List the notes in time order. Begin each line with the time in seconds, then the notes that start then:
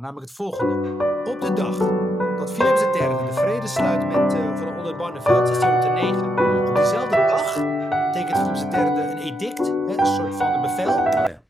0.53 C5
0.59 G2 F#4 B4
1.00 D5
1.42 F#3 G3 B3
1.80 F#3 G3 B3 A4
2.20 B4
2.60 G4 C5
3.00 C3
3.37 D5
3.76 G3 C4 D4 E5
4.14 G3 C4 D4 D5
5.26 B2 F#4 D5
5.62 F#5
6.02 G3 B3 F#4
6.38 G3 B3 F#4 B4
6.76 D5
7.13 G4 E5
7.56 D3
7.92 F#5
8.33 G3 C4 D4 G5
8.74 D3 F#5
8.78 B4
9.59 B3 D4 F#4
9.99 G2 B4 G5
10.40 F#5
10.85 B3 E4 G4 G5
10.98 F#5
11.06 E5
11.17 F#5